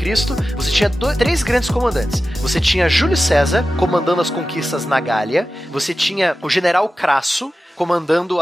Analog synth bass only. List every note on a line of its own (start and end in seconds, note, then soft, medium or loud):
0.16 0.35 G#1 medium
0.60 0.79 G#1 medium
1.04 1.22 G#1 loud
1.37 1.46 G#1 loud
1.48 1.66 G#1 medium
1.91 2.10 G#1 medium
2.35 2.54 G#1 medium
2.57 3.84 D#2 medium